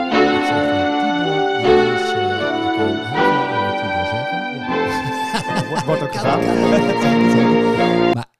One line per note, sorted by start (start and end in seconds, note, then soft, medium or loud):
0.00 0.12 C4 medium
0.11 0.19 D2 medium
0.11 0.27 D2 medium
0.11 0.21 D2 medium
0.11 1.23 D4 loud
0.11 0.47 F#4 medium
0.11 0.48 A4 medium
0.11 3.12 F#5 medium
0.49 0.57 D2 medium
0.49 0.59 D2 medium
0.49 0.66 D2 medium
0.49 0.57 A4 soft
0.49 0.59 A4 soft
1.25 1.63 G4 medium
1.63 1.72 D2 medium
1.63 1.80 D2 medium
1.63 1.73 D2 medium
1.63 2.39 F#4 medium
1.63 1.99 F#4 medium
1.63 2.00 A4 medium
2.37 2.47 D2 soft
2.37 2.48 D2 soft
2.37 2.56 D2 soft
2.37 2.97 E4 medium
2.37 2.47 D5 medium
2.42 2.50 A4 soft
2.78 2.86 D2 soft
2.78 2.94 D2 soft
2.78 2.86 A4 medium
2.78 2.88 A4 soft
3.14 3.24 G1 medium
3.14 3.31 G1 medium
3.14 3.24 G2 medium
3.14 4.28 D4 medium
3.14 3.52 G4 medium
3.14 3.52 B4 medium
3.14 4.71 G5 medium
3.54 3.69 G1 soft
3.54 3.63 G1 soft
3.54 3.62 G2 soft
3.54 3.63 B4 soft
4.30 4.69 B3 medium
4.68 4.77 F1 soft
4.68 4.86 F1 medium
4.68 4.76 F2 medium
4.68 5.47 C4 medium
4.68 5.06 A4 soft
4.68 5.06 C5 soft
4.68 6.02 A5 soft
5.47 5.55 F1 soft
5.47 5.63 F1 soft
5.47 5.55 F2 soft
5.47 5.56 C5 soft
5.47 5.57 D#5 soft
5.86 5.94 F1 soft
5.86 6.02 F1 soft
5.86 5.94 F2 soft
5.86 5.96 C5 soft
6.24 6.92 A#1 medium
6.24 7.35 A#2 medium
6.24 7.74 A#2 medium
6.24 7.74 A#3 medium
6.24 6.34 A#3 medium
6.24 6.34 G#4 medium
6.24 7.74 A#4 medium
6.24 6.33 C#5 medium
6.24 6.33 F5 medium
6.63 6.72 A#3 soft
6.63 6.71 G#4 medium
6.63 6.71 C#5 soft
6.63 6.72 F5 medium
7.01 7.69 A#1 medium
7.01 7.10 A#3 medium
7.01 7.10 G#4 medium
7.01 7.10 C#5 medium
7.01 7.10 F5 medium
7.39 7.48 A#3 medium
7.39 7.49 G#4 medium
7.39 7.47 C#5 medium
7.39 7.47 F5 medium
7.77 8.13 A#1 medium
7.77 8.13 F3 medium
7.77 7.87 A#3 medium
7.77 8.13 F4 loud
7.77 7.86 G#4 medium
7.77 7.86 C#5 medium
7.77 8.13 F5 medium
7.77 7.86 F5 medium